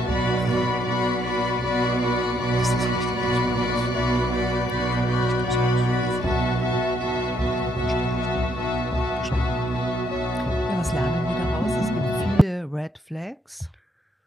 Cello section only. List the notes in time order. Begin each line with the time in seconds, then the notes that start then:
0.08 B2
0.86 B2
1.63 B2
2.40 B2
3.16 B2
3.93 B2
4.71 B2
5.48 B2
6.24 B2
7.01 B2
7.77 B2
8.54 B2
9.32 B2
10.08 B2
10.86 B2
11.62 B2